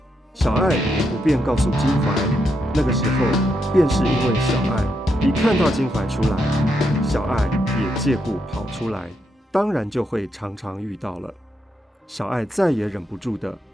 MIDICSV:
0, 0, Header, 1, 6, 480
1, 0, Start_track
1, 0, Tempo, 581959
1, 343, Time_signature, 4, 2, 24, 8
1, 5142, Tempo, 573066
1, 9974, End_track
2, 0, Start_track
2, 0, Title_t, "Harmonium"
2, 0, Program_c, 0, 20
2, 331, Note_on_c, 0, 52, 69
2, 333, Note_on_c, 0, 62, 56
2, 333, Note_on_c, 0, 69, 81
2, 336, Note_on_c, 0, 64, 62
2, 338, Note_on_c, 0, 57, 70
2, 2246, Note_off_c, 0, 62, 0
2, 2246, Note_off_c, 0, 69, 0
2, 2248, Note_off_c, 0, 57, 0
2, 2263, Note_on_c, 0, 60, 66
2, 2263, Note_on_c, 0, 67, 82
2, 2264, Note_on_c, 0, 55, 63
2, 4165, Note_off_c, 0, 60, 0
2, 4165, Note_off_c, 0, 67, 0
2, 4166, Note_off_c, 0, 55, 0
2, 4173, Note_on_c, 0, 57, 58
2, 4173, Note_on_c, 0, 62, 65
2, 4178, Note_on_c, 0, 69, 78
2, 6079, Note_off_c, 0, 57, 0
2, 6079, Note_off_c, 0, 62, 0
2, 6082, Note_off_c, 0, 69, 0
2, 6099, Note_on_c, 0, 55, 64
2, 6099, Note_on_c, 0, 67, 79
2, 6103, Note_on_c, 0, 60, 59
2, 7987, Note_off_c, 0, 52, 0
2, 7989, Note_off_c, 0, 64, 0
2, 8004, Note_off_c, 0, 55, 0
2, 8004, Note_off_c, 0, 67, 0
2, 8006, Note_off_c, 0, 60, 0
2, 9974, End_track
3, 0, Start_track
3, 0, Title_t, "Distorted electric guitar"
3, 0, Program_c, 1, 30
3, 580, Note_on_c, 1, 38, 76
3, 583, Note_on_c, 1, 45, 73
3, 591, Note_on_c, 1, 50, 72
3, 690, Note_off_c, 1, 50, 0
3, 692, Note_off_c, 1, 45, 0
3, 696, Note_off_c, 1, 38, 0
3, 700, Note_on_c, 1, 50, 72
3, 702, Note_on_c, 1, 45, 59
3, 706, Note_on_c, 1, 38, 55
3, 815, Note_off_c, 1, 38, 0
3, 820, Note_off_c, 1, 45, 0
3, 821, Note_off_c, 1, 50, 0
3, 1423, Note_on_c, 1, 50, 87
3, 1429, Note_on_c, 1, 45, 78
3, 1435, Note_on_c, 1, 38, 63
3, 1582, Note_off_c, 1, 50, 0
3, 1585, Note_off_c, 1, 45, 0
3, 1587, Note_off_c, 1, 38, 0
3, 1662, Note_on_c, 1, 50, 67
3, 1669, Note_on_c, 1, 45, 68
3, 1675, Note_on_c, 1, 38, 65
3, 1822, Note_off_c, 1, 50, 0
3, 1825, Note_off_c, 1, 45, 0
3, 1828, Note_off_c, 1, 38, 0
3, 2499, Note_on_c, 1, 48, 78
3, 2504, Note_on_c, 1, 55, 82
3, 2508, Note_on_c, 1, 60, 75
3, 2613, Note_off_c, 1, 60, 0
3, 2615, Note_off_c, 1, 55, 0
3, 2622, Note_off_c, 1, 48, 0
3, 2623, Note_on_c, 1, 60, 64
3, 2625, Note_on_c, 1, 55, 61
3, 2632, Note_on_c, 1, 48, 56
3, 2728, Note_off_c, 1, 48, 0
3, 2731, Note_off_c, 1, 55, 0
3, 2734, Note_off_c, 1, 60, 0
3, 3343, Note_on_c, 1, 60, 91
3, 3346, Note_on_c, 1, 55, 84
3, 3353, Note_on_c, 1, 48, 75
3, 3502, Note_off_c, 1, 60, 0
3, 3504, Note_off_c, 1, 55, 0
3, 3508, Note_off_c, 1, 48, 0
3, 3586, Note_on_c, 1, 60, 78
3, 3593, Note_on_c, 1, 55, 68
3, 3599, Note_on_c, 1, 48, 64
3, 3743, Note_off_c, 1, 60, 0
3, 3747, Note_off_c, 1, 55, 0
3, 3750, Note_off_c, 1, 48, 0
3, 4417, Note_on_c, 1, 38, 75
3, 4424, Note_on_c, 1, 45, 89
3, 4426, Note_on_c, 1, 50, 75
3, 4531, Note_off_c, 1, 50, 0
3, 4535, Note_off_c, 1, 45, 0
3, 4541, Note_off_c, 1, 38, 0
3, 4541, Note_on_c, 1, 50, 67
3, 4545, Note_on_c, 1, 45, 58
3, 4550, Note_on_c, 1, 38, 61
3, 4652, Note_off_c, 1, 38, 0
3, 4653, Note_off_c, 1, 45, 0
3, 4660, Note_off_c, 1, 50, 0
3, 5263, Note_on_c, 1, 50, 78
3, 5267, Note_on_c, 1, 45, 82
3, 5277, Note_on_c, 1, 38, 75
3, 5419, Note_off_c, 1, 50, 0
3, 5422, Note_off_c, 1, 45, 0
3, 5426, Note_off_c, 1, 38, 0
3, 5504, Note_on_c, 1, 50, 74
3, 5510, Note_on_c, 1, 45, 60
3, 5512, Note_on_c, 1, 38, 65
3, 5661, Note_off_c, 1, 50, 0
3, 5663, Note_off_c, 1, 45, 0
3, 5664, Note_off_c, 1, 38, 0
3, 6339, Note_on_c, 1, 48, 75
3, 6340, Note_on_c, 1, 55, 82
3, 6344, Note_on_c, 1, 60, 85
3, 6445, Note_off_c, 1, 60, 0
3, 6452, Note_off_c, 1, 55, 0
3, 6455, Note_on_c, 1, 60, 70
3, 6458, Note_off_c, 1, 48, 0
3, 6462, Note_on_c, 1, 55, 59
3, 6468, Note_on_c, 1, 48, 66
3, 6567, Note_off_c, 1, 48, 0
3, 6569, Note_off_c, 1, 55, 0
3, 6573, Note_off_c, 1, 60, 0
3, 7188, Note_on_c, 1, 60, 85
3, 7191, Note_on_c, 1, 55, 76
3, 7199, Note_on_c, 1, 48, 75
3, 7344, Note_off_c, 1, 60, 0
3, 7345, Note_off_c, 1, 55, 0
3, 7349, Note_off_c, 1, 48, 0
3, 7423, Note_on_c, 1, 60, 90
3, 7427, Note_on_c, 1, 55, 62
3, 7428, Note_on_c, 1, 48, 63
3, 7581, Note_off_c, 1, 60, 0
3, 7583, Note_off_c, 1, 55, 0
3, 7584, Note_off_c, 1, 48, 0
3, 9974, End_track
4, 0, Start_track
4, 0, Title_t, "Fingered electric bass"
4, 0, Program_c, 2, 33
4, 335, Note_on_c, 2, 26, 94
4, 612, Note_off_c, 2, 26, 0
4, 696, Note_on_c, 2, 26, 93
4, 882, Note_off_c, 2, 26, 0
4, 1057, Note_on_c, 2, 36, 86
4, 1334, Note_off_c, 2, 36, 0
4, 1419, Note_on_c, 2, 38, 88
4, 1696, Note_off_c, 2, 38, 0
4, 1785, Note_on_c, 2, 38, 78
4, 2060, Note_off_c, 2, 38, 0
4, 2148, Note_on_c, 2, 26, 81
4, 2240, Note_off_c, 2, 26, 0
4, 2270, Note_on_c, 2, 36, 109
4, 2452, Note_off_c, 2, 36, 0
4, 2516, Note_on_c, 2, 36, 77
4, 2878, Note_on_c, 2, 31, 76
4, 2890, Note_off_c, 2, 36, 0
4, 3148, Note_off_c, 2, 31, 0
4, 3225, Note_on_c, 2, 33, 96
4, 3499, Note_off_c, 2, 33, 0
4, 3591, Note_on_c, 2, 36, 79
4, 3863, Note_off_c, 2, 36, 0
4, 3940, Note_on_c, 2, 31, 83
4, 4034, Note_off_c, 2, 31, 0
4, 4180, Note_on_c, 2, 26, 111
4, 4454, Note_off_c, 2, 26, 0
4, 4547, Note_on_c, 2, 26, 96
4, 4728, Note_off_c, 2, 26, 0
4, 4898, Note_on_c, 2, 36, 90
4, 5171, Note_off_c, 2, 36, 0
4, 5258, Note_on_c, 2, 38, 80
4, 5534, Note_off_c, 2, 38, 0
4, 5613, Note_on_c, 2, 38, 86
4, 5891, Note_off_c, 2, 38, 0
4, 5979, Note_on_c, 2, 30, 71
4, 6073, Note_off_c, 2, 30, 0
4, 6099, Note_on_c, 2, 36, 101
4, 6284, Note_off_c, 2, 36, 0
4, 6345, Note_on_c, 2, 36, 80
4, 6710, Note_on_c, 2, 31, 84
4, 6723, Note_off_c, 2, 36, 0
4, 6982, Note_off_c, 2, 31, 0
4, 7065, Note_on_c, 2, 33, 88
4, 7339, Note_off_c, 2, 33, 0
4, 7425, Note_on_c, 2, 36, 89
4, 7516, Note_off_c, 2, 36, 0
4, 7547, Note_on_c, 2, 26, 76
4, 7763, Note_off_c, 2, 26, 0
4, 7786, Note_on_c, 2, 36, 76
4, 8002, Note_off_c, 2, 36, 0
4, 9974, End_track
5, 0, Start_track
5, 0, Title_t, "Muted distorted electric guitar strokes"
5, 463, Note_on_c, 9, 29, 53
5, 546, Note_off_c, 9, 29, 0
5, 825, Note_on_c, 9, 29, 41
5, 908, Note_off_c, 9, 29, 0
5, 1298, Note_on_c, 9, 29, 42
5, 1381, Note_off_c, 9, 29, 0
5, 1905, Note_on_c, 9, 29, 38
5, 1988, Note_off_c, 9, 29, 0
5, 2384, Note_on_c, 9, 29, 49
5, 2467, Note_off_c, 9, 29, 0
5, 2738, Note_on_c, 9, 29, 39
5, 2820, Note_off_c, 9, 29, 0
5, 3220, Note_on_c, 9, 29, 49
5, 3302, Note_off_c, 9, 29, 0
5, 3829, Note_on_c, 9, 29, 46
5, 3911, Note_off_c, 9, 29, 0
5, 4304, Note_on_c, 9, 29, 42
5, 4387, Note_off_c, 9, 29, 0
5, 4661, Note_on_c, 9, 29, 47
5, 4744, Note_off_c, 9, 29, 0
5, 5142, Note_on_c, 9, 29, 44
5, 5226, Note_off_c, 9, 29, 0
5, 5739, Note_on_c, 9, 29, 46
5, 5822, Note_off_c, 9, 29, 0
5, 6219, Note_on_c, 9, 29, 44
5, 6303, Note_off_c, 9, 29, 0
5, 6577, Note_on_c, 9, 29, 40
5, 6661, Note_off_c, 9, 29, 0
5, 7066, Note_on_c, 9, 29, 45
5, 7150, Note_off_c, 9, 29, 0
5, 7661, Note_on_c, 9, 29, 42
5, 7744, Note_off_c, 9, 29, 0
5, 9974, End_track
6, 0, Start_track
6, 0, Title_t, "Drums"
6, 337, Note_on_c, 9, 36, 110
6, 339, Note_on_c, 9, 42, 85
6, 420, Note_off_c, 9, 36, 0
6, 421, Note_off_c, 9, 42, 0
6, 578, Note_on_c, 9, 42, 63
6, 661, Note_off_c, 9, 42, 0
6, 820, Note_on_c, 9, 42, 86
6, 822, Note_on_c, 9, 38, 99
6, 902, Note_off_c, 9, 42, 0
6, 904, Note_off_c, 9, 38, 0
6, 1061, Note_on_c, 9, 42, 64
6, 1144, Note_off_c, 9, 42, 0
6, 1300, Note_on_c, 9, 42, 81
6, 1301, Note_on_c, 9, 36, 113
6, 1382, Note_off_c, 9, 42, 0
6, 1384, Note_off_c, 9, 36, 0
6, 1543, Note_on_c, 9, 42, 62
6, 1626, Note_off_c, 9, 42, 0
6, 1784, Note_on_c, 9, 42, 84
6, 1786, Note_on_c, 9, 38, 99
6, 1867, Note_off_c, 9, 42, 0
6, 1868, Note_off_c, 9, 38, 0
6, 2024, Note_on_c, 9, 36, 85
6, 2027, Note_on_c, 9, 42, 64
6, 2107, Note_off_c, 9, 36, 0
6, 2109, Note_off_c, 9, 42, 0
6, 2266, Note_on_c, 9, 36, 107
6, 2266, Note_on_c, 9, 42, 89
6, 2348, Note_off_c, 9, 42, 0
6, 2349, Note_off_c, 9, 36, 0
6, 2508, Note_on_c, 9, 42, 61
6, 2591, Note_off_c, 9, 42, 0
6, 2747, Note_on_c, 9, 42, 73
6, 2748, Note_on_c, 9, 38, 98
6, 2829, Note_off_c, 9, 42, 0
6, 2831, Note_off_c, 9, 38, 0
6, 2986, Note_on_c, 9, 42, 61
6, 3068, Note_off_c, 9, 42, 0
6, 3224, Note_on_c, 9, 42, 82
6, 3226, Note_on_c, 9, 36, 104
6, 3307, Note_off_c, 9, 42, 0
6, 3309, Note_off_c, 9, 36, 0
6, 3465, Note_on_c, 9, 42, 51
6, 3548, Note_off_c, 9, 42, 0
6, 3701, Note_on_c, 9, 42, 76
6, 3702, Note_on_c, 9, 38, 96
6, 3783, Note_off_c, 9, 42, 0
6, 3785, Note_off_c, 9, 38, 0
6, 3822, Note_on_c, 9, 38, 27
6, 3904, Note_off_c, 9, 38, 0
6, 3938, Note_on_c, 9, 42, 64
6, 3943, Note_on_c, 9, 36, 79
6, 4021, Note_off_c, 9, 42, 0
6, 4025, Note_off_c, 9, 36, 0
6, 4181, Note_on_c, 9, 42, 87
6, 4183, Note_on_c, 9, 36, 111
6, 4263, Note_off_c, 9, 42, 0
6, 4265, Note_off_c, 9, 36, 0
6, 4422, Note_on_c, 9, 42, 64
6, 4505, Note_off_c, 9, 42, 0
6, 4663, Note_on_c, 9, 42, 80
6, 4665, Note_on_c, 9, 38, 91
6, 4746, Note_off_c, 9, 42, 0
6, 4747, Note_off_c, 9, 38, 0
6, 4901, Note_on_c, 9, 42, 64
6, 4902, Note_on_c, 9, 64, 70
6, 4983, Note_off_c, 9, 42, 0
6, 4985, Note_off_c, 9, 64, 0
6, 5135, Note_on_c, 9, 42, 77
6, 5137, Note_on_c, 9, 36, 91
6, 5219, Note_off_c, 9, 42, 0
6, 5220, Note_off_c, 9, 36, 0
6, 5380, Note_on_c, 9, 42, 59
6, 5384, Note_on_c, 9, 63, 76
6, 5464, Note_off_c, 9, 42, 0
6, 5468, Note_off_c, 9, 63, 0
6, 5509, Note_on_c, 9, 63, 56
6, 5593, Note_off_c, 9, 63, 0
6, 5621, Note_on_c, 9, 42, 84
6, 5623, Note_on_c, 9, 38, 104
6, 5705, Note_off_c, 9, 42, 0
6, 5707, Note_off_c, 9, 38, 0
6, 5746, Note_on_c, 9, 63, 73
6, 5830, Note_off_c, 9, 63, 0
6, 5862, Note_on_c, 9, 36, 94
6, 5863, Note_on_c, 9, 42, 73
6, 5866, Note_on_c, 9, 64, 71
6, 5946, Note_off_c, 9, 36, 0
6, 5946, Note_off_c, 9, 42, 0
6, 5950, Note_off_c, 9, 64, 0
6, 5990, Note_on_c, 9, 63, 62
6, 6074, Note_off_c, 9, 63, 0
6, 6102, Note_on_c, 9, 42, 88
6, 6103, Note_on_c, 9, 36, 116
6, 6186, Note_off_c, 9, 36, 0
6, 6186, Note_off_c, 9, 42, 0
6, 6345, Note_on_c, 9, 42, 73
6, 6428, Note_off_c, 9, 42, 0
6, 6585, Note_on_c, 9, 42, 72
6, 6586, Note_on_c, 9, 38, 93
6, 6668, Note_off_c, 9, 42, 0
6, 6670, Note_off_c, 9, 38, 0
6, 6710, Note_on_c, 9, 38, 32
6, 6794, Note_off_c, 9, 38, 0
6, 6827, Note_on_c, 9, 64, 67
6, 6830, Note_on_c, 9, 42, 62
6, 6911, Note_off_c, 9, 64, 0
6, 6914, Note_off_c, 9, 42, 0
6, 7066, Note_on_c, 9, 36, 115
6, 7070, Note_on_c, 9, 42, 87
6, 7150, Note_off_c, 9, 36, 0
6, 7153, Note_off_c, 9, 42, 0
6, 7305, Note_on_c, 9, 63, 77
6, 7307, Note_on_c, 9, 42, 61
6, 7389, Note_off_c, 9, 63, 0
6, 7391, Note_off_c, 9, 42, 0
6, 7424, Note_on_c, 9, 63, 53
6, 7424, Note_on_c, 9, 64, 54
6, 7508, Note_off_c, 9, 63, 0
6, 7508, Note_off_c, 9, 64, 0
6, 7551, Note_on_c, 9, 42, 84
6, 7552, Note_on_c, 9, 38, 97
6, 7634, Note_off_c, 9, 42, 0
6, 7636, Note_off_c, 9, 38, 0
6, 7783, Note_on_c, 9, 64, 56
6, 7792, Note_on_c, 9, 38, 60
6, 7867, Note_off_c, 9, 64, 0
6, 7876, Note_off_c, 9, 38, 0
6, 7902, Note_on_c, 9, 63, 62
6, 7914, Note_on_c, 9, 38, 74
6, 7986, Note_off_c, 9, 63, 0
6, 7998, Note_off_c, 9, 38, 0
6, 9974, End_track
0, 0, End_of_file